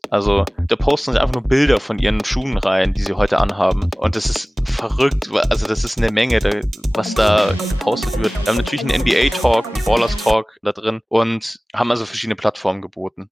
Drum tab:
HH |--xx--xx-xxx-xxx|-xxx-xxx-xxxxxxx|-xxxxxxxxxxxxxxx|xxxxxxxxxxxxxxxx|
SD |----------------|----------------|----------------|----------------|
BD |o---o---o---o---|o---o---o---o---|o---o---o---o---|o---o---o---o---|

HH |xxoxxxoxxxoxxxox|xxoxxxoxxxoxxxox|
SD |----o-------o---|----o-------o---|
BD |o---o---o---o---|o---o---o---o---|